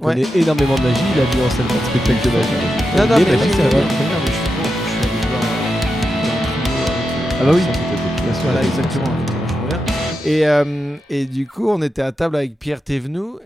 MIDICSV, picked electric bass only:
0, 0, Header, 1, 2, 480
1, 0, Start_track
1, 0, Tempo, 366524
1, 774, Time_signature, 4, 2, 24, 8
1, 5093, Tempo, 380711
1, 7013, Tempo, 414651
1, 8453, Tempo, 436047
1, 13881, End_track
2, 0, Start_track
2, 0, Title_t, "Picked electric bass"
2, 0, Program_c, 0, 34
2, 765, Note_on_c, 0, 28, 100
2, 992, Note_off_c, 0, 28, 0
2, 1007, Note_on_c, 0, 28, 85
2, 1226, Note_off_c, 0, 28, 0
2, 1234, Note_on_c, 0, 28, 95
2, 1466, Note_off_c, 0, 28, 0
2, 1487, Note_on_c, 0, 28, 94
2, 1712, Note_off_c, 0, 28, 0
2, 1736, Note_on_c, 0, 28, 101
2, 1957, Note_off_c, 0, 28, 0
2, 1974, Note_on_c, 0, 38, 85
2, 2179, Note_off_c, 0, 38, 0
2, 2187, Note_on_c, 0, 28, 94
2, 2644, Note_off_c, 0, 28, 0
2, 2689, Note_on_c, 0, 30, 95
2, 2913, Note_off_c, 0, 30, 0
2, 2933, Note_on_c, 0, 30, 96
2, 3155, Note_off_c, 0, 30, 0
2, 3170, Note_on_c, 0, 30, 85
2, 3393, Note_off_c, 0, 30, 0
2, 3421, Note_on_c, 0, 30, 92
2, 3639, Note_off_c, 0, 30, 0
2, 3648, Note_on_c, 0, 30, 100
2, 3872, Note_off_c, 0, 30, 0
2, 3892, Note_on_c, 0, 40, 78
2, 4114, Note_off_c, 0, 40, 0
2, 4141, Note_on_c, 0, 30, 91
2, 4581, Note_off_c, 0, 30, 0
2, 4620, Note_on_c, 0, 33, 92
2, 4839, Note_off_c, 0, 33, 0
2, 4863, Note_on_c, 0, 33, 95
2, 5081, Note_off_c, 0, 33, 0
2, 5087, Note_on_c, 0, 33, 96
2, 5306, Note_off_c, 0, 33, 0
2, 5319, Note_on_c, 0, 33, 93
2, 5540, Note_off_c, 0, 33, 0
2, 5562, Note_on_c, 0, 33, 92
2, 5781, Note_off_c, 0, 33, 0
2, 5811, Note_on_c, 0, 42, 86
2, 6026, Note_off_c, 0, 42, 0
2, 6037, Note_on_c, 0, 33, 89
2, 6485, Note_off_c, 0, 33, 0
2, 6530, Note_on_c, 0, 33, 103
2, 6753, Note_off_c, 0, 33, 0
2, 6775, Note_on_c, 0, 33, 92
2, 6993, Note_off_c, 0, 33, 0
2, 7000, Note_on_c, 0, 33, 86
2, 7222, Note_off_c, 0, 33, 0
2, 7235, Note_on_c, 0, 33, 95
2, 7457, Note_off_c, 0, 33, 0
2, 7491, Note_on_c, 0, 33, 98
2, 7706, Note_off_c, 0, 33, 0
2, 7722, Note_on_c, 0, 42, 92
2, 7934, Note_off_c, 0, 42, 0
2, 7941, Note_on_c, 0, 39, 92
2, 8408, Note_off_c, 0, 39, 0
2, 8443, Note_on_c, 0, 28, 95
2, 11898, Note_off_c, 0, 28, 0
2, 12005, Note_on_c, 0, 28, 90
2, 12206, Note_off_c, 0, 28, 0
2, 13881, End_track
0, 0, End_of_file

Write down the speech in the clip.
connaît énormément de magie. Il a mis en scène plein de spectacles de magie. de la magie. Non, non, mais, oui, magicien, oui, oui. voilà. mais non, mais je suis con. En plus, je suis allé le voir. ils étaient en trio avec. euh, Ah bah oui. Tout est écrit. Bien sûr. Voilà, exactement, c'était vachement bien. Et, euh, et du coup, on était à table avec Pierre Thévenoud.